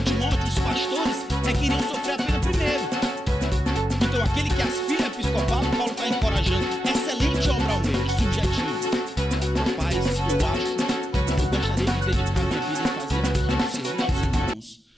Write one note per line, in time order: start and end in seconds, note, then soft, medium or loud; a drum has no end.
0.00 0.54 F#1 medium
0.07 0.29 C#4 medium
0.07 0.29 F#4 medium
0.07 0.14 F#4 medium
0.07 0.29 B4 medium
0.07 snare loud
0.07 closed hi-hat medium
0.07 shaker soft
0.21 0.27 F#5 loud
0.21 shaker soft
0.31 0.51 C#4 medium
0.31 0.51 F#4 medium
0.31 0.51 A4 medium
0.31 kick medium
0.31 closed hi-hat medium
0.46 shaker medium
0.56 0.69 F#1 loud
0.56 0.92 C#4 medium
0.56 0.92 F#4 medium
0.56 1.05 F#4 medium
0.56 0.92 A4 loud
0.56 kick loud
0.56 closed hi-hat medium
0.56 shaker soft
0.70 snare soft
0.70 shaker soft
0.82 open hi-hat medium
0.95 1.13 C#4 medium
0.95 1.13 F#4 medium
0.95 1.13 A4 medium
0.95 shaker medium
1.05 1.13 F#4 medium
1.05 snare loud
1.05 closed hi-hat medium
1.05 shaker soft
1.20 closed hi-hat soft
1.20 shaker soft
1.30 1.77 C#2 medium
1.30 1.43 C#4 medium
1.30 1.43 F#4 medium
1.30 1.43 B4 loud
1.30 closed hi-hat medium
1.44 1.50 E4 medium
1.44 snare soft
1.44 shaker medium
1.55 1.79 F#4 medium
1.55 kick loud
1.55 closed hi-hat medium
1.55 shaker soft
1.69 1.79 C#4 medium
1.69 1.79 F#4 medium
1.69 1.79 A4 medium
1.69 snare medium
1.69 shaker soft
1.79 1.87 A4 loud
1.79 snare loud
1.79 closed hi-hat medium
1.93 2.03 C#4 medium
1.93 2.03 F#4 medium
1.93 2.03 A4 medium
1.93 snare soft
1.93 shaker medium
2.04 2.11 F#4 medium
2.04 closed hi-hat medium
2.04 shaker soft
2.18 2.23 F#5 loud
2.18 snare medium
2.18 shaker soft
2.29 2.50 F#2 medium
2.29 2.41 C#4 medium
2.29 2.41 F#4 medium
2.29 2.41 A4 loud
2.29 kick medium
2.29 closed hi-hat medium
2.43 2.52 C#4 medium
2.43 2.52 F#4 medium
2.43 2.52 B4 medium
2.43 kick medium
2.43 shaker medium
2.53 2.65 F#1 medium
2.53 2.89 C#4 medium
2.53 2.88 F#4 medium
2.53 3.01 F#4 medium
2.53 2.89 A4 loud
2.53 kick loud
2.53 closed hi-hat medium
2.53 shaker soft
2.67 snare soft
2.67 shaker soft
2.78 closed hi-hat medium
2.92 3.09 C#4 medium
2.92 3.09 F#4 medium
2.92 3.09 A4 medium
2.92 snare medium
2.92 shaker medium
3.02 3.09 F#4 loud
3.02 snare loud
3.02 closed hi-hat medium
3.02 shaker soft
3.17 shaker soft
3.26 3.73 C#2 medium
3.26 3.40 C#4 medium
3.26 3.40 F#4 medium
3.26 3.40 B4 loud
3.26 kick medium
3.26 closed hi-hat medium
3.41 3.46 E4 medium
3.41 snare soft
3.41 shaker medium
3.51 3.75 F#4 medium
3.51 kick loud
3.51 closed hi-hat medium
3.51 shaker soft
3.65 3.75 C#4 medium
3.65 3.75 F#4 medium
3.65 3.75 A4 loud
3.65 snare medium
3.65 shaker soft
3.76 4.47 F#1 medium
3.76 3.83 A4 medium
3.76 closed hi-hat medium
3.90 snare soft
3.90 shaker medium
4.01 4.23 C#4 medium
4.01 4.23 F#4 medium
4.01 4.08 F#4 medium
4.01 4.23 B4 medium
4.01 snare loud
4.01 closed hi-hat medium
4.01 shaker soft
4.15 4.20 F#5 loud
4.15 shaker soft
4.25 4.45 C#4 medium
4.25 4.45 F#4 medium
4.25 4.45 A4 medium
4.25 kick medium
4.25 closed hi-hat medium
4.40 shaker medium
4.49 4.62 F#1 loud
4.49 4.85 C#4 medium
4.49 4.98 F#4 medium
4.49 4.85 F#4 medium
4.49 4.85 A4 loud
4.49 kick medium
4.49 closed hi-hat medium
4.49 shaker soft
4.64 snare medium
4.64 shaker soft
4.74 open hi-hat medium
4.88 5.06 C#4 medium
4.88 5.06 F#4 medium
4.88 5.06 A4 loud
4.88 shaker medium
4.99 5.06 F#4 loud
4.99 snare medium
4.99 closed hi-hat medium
4.99 shaker soft
5.13 closed hi-hat soft
5.13 shaker soft
5.23 5.70 C#2 medium
5.23 5.37 C#4 medium
5.23 5.37 F#4 medium
5.23 5.37 B4 loud
5.23 closed hi-hat medium
5.38 5.43 E4 medium
5.38 snare soft
5.38 shaker medium
5.48 5.72 F#4 medium
5.48 kick loud
5.48 closed hi-hat medium
5.48 shaker soft
5.62 5.72 C#4 medium
5.62 5.72 F#4 medium
5.62 5.72 A4 loud
5.62 snare medium
5.62 shaker soft
5.72 5.80 A4 loud
5.72 snare loud
5.72 closed hi-hat medium
5.87 snare soft
5.87 shaker medium
5.97 6.19 C#4 medium
5.97 6.19 F#4 medium
5.97 6.04 F#4 medium
5.97 6.19 B4 medium
5.97 closed hi-hat medium
5.97 shaker soft
6.10 6.17 F#5 loud
6.10 snare medium
6.10 shaker soft
6.22 6.43 F#1 medium
6.22 6.41 C#4 medium
6.22 6.41 F#4 medium
6.22 6.41 A4 loud
6.22 kick loud
6.22 closed hi-hat medium
6.36 kick medium
6.36 shaker medium
6.46 6.58 F#1 medium
6.46 6.82 C#4 medium
6.46 6.82 F#4 medium
6.46 6.95 F#4 medium
6.46 6.82 A4 loud
6.46 kick loud
6.46 closed hi-hat medium
6.46 shaker soft
6.61 snare soft
6.61 shaker soft
6.71 closed hi-hat medium
6.85 7.03 C#4 medium
6.85 7.03 F#4 medium
6.85 7.03 A4 loud
6.85 snare medium
6.85 shaker medium
6.95 7.03 F#4 medium
6.95 snare loud
6.95 closed hi-hat medium
6.95 shaker soft
7.10 shaker soft
7.20 7.67 C#2 medium
7.20 7.34 C#4 medium
7.20 7.34 F#4 medium
7.20 7.34 B4 loud
7.20 kick medium
7.20 closed hi-hat medium
7.34 7.40 E4 medium
7.34 snare soft
7.34 shaker medium
7.45 7.69 F#4 medium
7.45 kick loud
7.45 closed hi-hat medium
7.45 shaker soft
7.59 7.69 C#4 medium
7.59 7.69 F#4 medium
7.59 7.69 A4 medium
7.59 snare medium
7.59 shaker soft
7.69 8.40 F#1 medium
7.69 7.76 A4 loud
7.69 closed hi-hat medium
7.84 snare medium
7.84 shaker medium
7.94 8.16 C#4 medium
7.94 8.16 F#4 medium
7.94 8.01 F#4 medium
7.94 8.16 B4 medium
7.94 snare loud
7.94 closed hi-hat medium
7.94 shaker soft
8.08 8.13 F#5 loud
8.08 shaker soft
8.19 8.38 C#4 medium
8.19 8.38 F#4 medium
8.19 8.38 A4 loud
8.19 kick medium
8.19 closed hi-hat medium
8.33 shaker medium
8.43 8.55 F#1 medium
8.43 8.79 C#4 medium
8.43 8.79 F#4 medium
8.43 8.92 F#4 medium
8.43 8.79 A4 loud
8.43 kick loud
8.43 closed hi-hat medium
8.43 shaker soft
8.58 snare medium
8.58 shaker soft
8.68 open hi-hat medium
8.82 9.00 C#4 medium
8.82 9.00 F#4 medium
8.82 9.00 A4 loud
8.82 shaker medium
8.92 8.99 F#4 loud
8.92 snare loud
8.92 closed hi-hat medium
8.92 shaker soft
9.06 closed hi-hat soft
9.06 shaker soft
9.17 9.64 C#2 medium
9.17 9.30 C#4 medium
9.17 9.30 F#4 medium
9.17 9.30 B4 loud
9.17 closed hi-hat medium
9.31 9.37 E4 medium
9.31 snare soft
9.31 shaker medium
9.42 9.55 F#4 medium
9.42 closed hi-hat medium
9.42 shaker medium
9.55 9.66 C#4 medium
9.55 9.66 F#4 medium
9.55 9.66 A4 loud
9.55 snare medium
9.55 shaker soft
9.66 9.73 F#4 medium
9.66 snare loud
9.66 closed hi-hat medium
9.80 9.92 C#2 medium
9.80 snare soft
9.80 shaker medium
9.91 10.37 F#1 medium
9.91 10.13 C#4 medium
9.91 10.02 F#4 medium
9.91 10.13 F#4 medium
9.91 10.13 B4 medium
9.91 closed hi-hat medium
9.91 shaker soft
10.05 10.10 B4 medium
10.05 snare medium
10.05 shaker soft
10.15 10.35 C#4 medium
10.15 10.35 F#4 medium
10.15 10.35 A4 medium
10.15 closed hi-hat medium
10.29 10.39 B4 medium
10.29 shaker medium
10.40 10.52 F#1 loud
10.40 10.75 C#4 medium
10.40 10.88 F#4 medium
10.40 10.75 F#4 medium
10.40 10.75 A4 loud
10.40 kick loud
10.40 closed hi-hat medium
10.40 shaker medium
10.54 snare soft
10.54 high bongo medium
10.54 high conga medium
10.54 shaker soft
10.65 closed hi-hat medium
10.79 10.96 C#4 medium
10.79 10.96 F#4 medium
10.79 10.96 A4 loud
10.79 snare medium
10.79 shaker medium
10.89 10.96 F#4 loud
10.89 snare medium
10.89 closed hi-hat medium
10.89 high bongo medium
10.89 high conga medium
10.89 shaker medium
11.03 shaker soft
11.13 11.60 C#2 medium
11.13 11.27 C#4 medium
11.13 11.27 F#4 medium
11.13 11.27 B4 loud
11.13 kick medium
11.13 closed hi-hat medium
11.13 low conga medium
11.27 11.33 E4 medium
11.27 snare soft
11.27 high conga medium
11.27 shaker medium
11.38 11.62 F#4 medium
11.38 kick loud
11.38 closed hi-hat medium
11.38 high bongo medium
11.38 shaker medium
11.52 11.62 C#4 medium
11.52 11.62 F#4 medium
11.52 11.62 A4 loud
11.52 snare soft
11.52 shaker soft
11.63 12.34 F#1 medium
11.63 11.70 A4 loud
11.63 closed hi-hat medium
11.63 high conga medium
11.77 snare soft
11.77 high bongo medium
11.77 shaker medium
11.87 12.10 C#4 medium
11.87 11.94 F#4 medium
11.87 12.10 F#4 medium
11.87 12.10 B4 medium
11.87 snare loud
11.87 closed hi-hat medium
11.87 shaker medium
12.01 12.07 F#5 loud
12.01 shaker soft
12.12 12.32 C#4 medium
12.12 12.32 F#4 medium
12.12 12.32 A4 loud
12.12 kick medium
12.12 closed hi-hat medium
12.12 high conga loud
12.26 high bongo soft
12.26 shaker medium
12.36 12.48 F#1 loud
12.36 12.72 C#4 loud
12.36 12.85 F#4 medium
12.36 12.72 F#4 medium
12.36 12.72 A4 loud
12.36 kick loud
12.36 closed hi-hat medium
12.36 shaker medium
12.51 snare medium
12.51 high conga medium
12.51 shaker soft
12.62 open hi-hat medium
12.62 high bongo medium
12.75 12.93 C#4 medium
12.75 12.93 F#4 medium
12.75 12.93 A4 loud
12.75 shaker medium
12.85 12.93 F#4 medium
12.85 snare loud
12.85 closed hi-hat medium
12.85 high conga medium
12.85 shaker medium
13.00 closed hi-hat soft
13.00 shaker soft
13.10 13.57 C#2 medium
13.10 13.24 C#4 medium
13.10 13.24 F#4 medium
13.10 13.24 B4 loud
13.10 closed hi-hat medium
13.10 high bongo medium
13.10 low conga medium
13.24 13.30 E4 medium
13.24 snare soft
13.24 high conga medium
13.24 shaker medium
13.35 13.59 F#4 medium
13.35 kick loud
13.35 closed hi-hat medium
13.35 shaker medium
13.49 13.59 C#4 medium
13.49 13.59 F#4 medium
13.49 13.59 A4 loud
13.49 snare medium
13.49 high bongo medium
13.49 shaker soft
13.59 13.67 A4 loud
13.59 snare loud
13.59 closed hi-hat medium
13.59 high conga medium
13.74 snare soft
13.74 shaker medium
13.84 14.06 C#4 medium
13.84 14.06 F#4 medium
13.84 13.91 F#4 medium
13.84 14.06 B4 medium
13.84 closed hi-hat medium
13.84 shaker soft
13.98 14.04 F#5 loud
13.98 snare medium
13.98 high bongo soft
13.98 shaker soft
14.09 14.30 F#1 medium
14.09 14.28 C#4 medium
14.09 14.28 F#4 medium
14.09 14.28 A4 loud
14.09 kick medium
14.09 closed hi-hat medium
14.09 high conga loud
14.23 kick medium
14.23 shaker medium
14.33 14.45 F#1 loud
14.33 14.54 C#4 loud
14.33 14.54 F#4 medium
14.33 14.54 A4 loud
14.33 kick loud
14.33 closed hi-hat medium
14.33 high bongo medium
14.33 shaker medium
14.48 snare soft
14.48 high conga medium
14.48 shaker soft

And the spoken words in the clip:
Timóteo, os pastores, é que iriam sofrer a pena primeiro. Então, aquele que aspira ao episcopado, Paulo está encorajando, excelente obra ao meio, subjetivo. Rapaz, eu acho, eu gostaria de dedicar minha vida em fazer aquilo, servir aos irmãos